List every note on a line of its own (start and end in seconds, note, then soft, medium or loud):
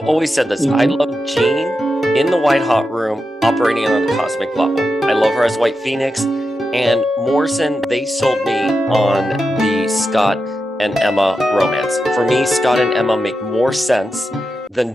0.00 0.61 A2 medium
0.00 0.68 C#4 medium
0.00 0.11 E4 medium
0.00 1.38 A4 medium
0.44 1.12 G4 medium
0.68 1.30 A2 medium
0.68 1.79 C#4 medium
1.12 1.41 G4 medium
1.37 1.99 A2 medium
1.37 6.84 A4 medium
1.37 2.02 C5 medium
1.79 3.42 C#4 medium
2.03 2.67 A2 medium
2.03 2.25 A4 medium
2.27 2.48 E4 medium
2.50 2.85 E4 medium
2.74 3.36 A2 medium
3.18 4.11 G4 medium
3.42 4.04 A2 medium
3.42 3.86 C#4 medium
3.42 3.63 E4 loud
3.65 3.86 G4 medium
3.86 4.14 C#4 medium
3.86 4.08 A4 medium
4.08 4.73 A2 medium
4.08 5.89 G4 medium
4.08 4.58 C5 medium
4.55 6.16 C#4 medium
4.55 4.74 A#4 medium
4.77 5.42 A2 medium
4.77 4.99 A4 medium
5.02 5.23 G4 medium
5.24 6.56 A4 medium
5.47 6.09 A2 medium
5.94 6.58 G4 medium
6.17 6.78 A2 medium
6.17 6.81 C#4 medium
6.60 6.80 G4 medium
6.85 7.47 A2 medium
6.85 9.54 C#5 medium
7.27 8.61 C#4 medium
7.51 8.14 A2 medium
8.19 8.82 A2 medium
8.19 8.43 C5 medium
8.46 8.66 G4 medium
8.62 9.53 C#4 soft
8.68 8.89 E4 medium
8.87 9.30 B2 medium
8.94 9.13 C5 medium
9.15 9.35 G4 medium
9.31 9.56 C#3 medium
9.39 9.58 E4 medium
9.56 10.19 D3 medium
9.56 13.08 A3 medium
9.56 9.99 C4 medium
9.56 10.24 A4 medium
9.99 11.61 C4 medium
10.25 10.88 D3 medium
10.92 11.55 D3 medium
10.92 11.38 E5 loud
11.38 12.04 F#4 medium
11.38 11.60 D#5 medium
11.60 12.24 D3 medium
11.60 12.71 C4 medium
11.60 11.82 D5 medium
11.83 12.05 C5 medium
12.05 12.27 F#4 medium
12.05 12.28 A4 medium
12.28 12.92 D3 medium
12.28 14.67 F#4 medium
12.28 12.51 C5 medium
12.51 12.73 A4 medium
12.72 14.08 C4 medium
12.72 14.67 F#4 medium
12.99 13.61 D3 medium
13.67 14.30 D3 medium
14.13 14.33 C4 medium
14.33 14.67 D3 medium
14.33 14.67 C4 medium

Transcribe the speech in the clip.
always said this. I Mhm. love Jean in the White Hot Room operating on a cosmic level. I love her as White Phoenix and Morrison. They sold me on the Scott and Emma romance. For me, Scott and Emma make more sense than